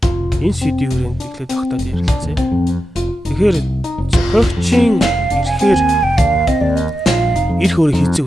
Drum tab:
CC |-------|-------|x------|-------|
HH |xxxxxxx|xxxxxxx|-xxxxxx|xxxxxxx|
SD |-------|-------|-ooo---|---o---|
BD |oo-----|oo-----|oo-----|oo-----|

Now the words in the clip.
энэ сэдвийн хүрээнд эхлээд тогтоод ярилцъя. Тэгэхээр зохиогчийн ирэхээр ирэх өөрөө хизээ